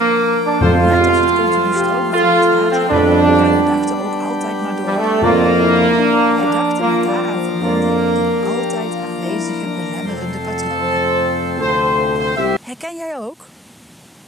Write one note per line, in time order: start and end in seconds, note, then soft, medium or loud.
0.00 0.60 F3 medium
0.00 0.39 A#3 loud
0.00 0.61 A#3 medium
0.00 0.57 D4 medium
0.00 0.61 A#4 medium
0.00 0.61 D5 medium
0.45 0.61 D4 loud
0.61 1.24 F2 loud
0.61 1.71 F2 loud
0.61 2.87 F3 medium
0.61 2.91 A3 medium
0.61 2.91 C4 medium
0.61 2.10 F4 loud
0.61 0.97 A4 medium
0.61 0.89 A4 medium
0.61 2.91 C5 medium
0.61 0.88 C5 medium
0.99 1.35 G4 medium
1.38 1.73 A4 loud
1.75 2.11 G4 medium
2.13 2.67 F4 loud
2.13 2.87 A4 loud
2.71 2.89 C4 loud
2.89 3.55 F2 loud
2.89 4.02 F2 loud
2.89 5.22 G3 medium
2.89 5.22 B3 medium
2.89 4.40 D4 loud
2.89 5.22 G4 medium
2.89 3.19 G4 medium
2.89 3.26 A4 loud
2.89 3.19 B4 medium
3.29 3.67 G4 medium
3.67 5.18 D4 loud
4.84 4.96 G3 loud
4.97 5.22 A3 loud
5.21 6.35 F2 loud
5.21 5.86 F2 loud
5.21 10.05 F3 medium
5.21 10.05 A#3 medium
5.21 6.39 A#3 loud
5.21 10.05 D4 medium
5.21 5.57 F4 loud
5.21 5.50 F4 medium
5.21 10.05 A#4 medium
5.21 5.50 D5 medium
5.60 5.96 E4 medium
5.98 6.61 D4 medium
6.40 6.79 D4 loud
6.78 7.04 A#3 loud
6.78 7.57 F4 medium
7.07 7.32 G3 medium
7.35 7.62 F3 medium
7.61 8.30 F2 medium
7.61 9.23 A#3 loud
7.61 8.31 D4 medium
7.61 7.92 F4 medium
7.61 7.92 D5 medium
8.42 8.80 G4 medium
8.82 9.23 F4 medium
9.23 9.61 E4 medium
9.65 10.02 D4 medium
10.05 11.61 F2 medium
10.05 12.57 C3 medium
10.05 11.56 F3 medium
10.05 12.34 A3 medium
10.05 11.56 C4 medium
10.05 12.57 C4 medium
10.05 11.56 A4 loud
10.05 12.57 C5 medium
10.82 11.56 C5 medium
11.59 12.37 D2 medium
11.59 12.33 F3 medium
11.59 12.33 C4 medium
11.59 12.34 A4 medium
11.59 12.14 C5 loud
12.18 12.36 C5 medium
12.37 12.57 C2 medium
12.37 12.57 G3 medium
12.37 12.57 C4 medium
12.37 12.57 G4 medium
12.37 12.57 E5 loud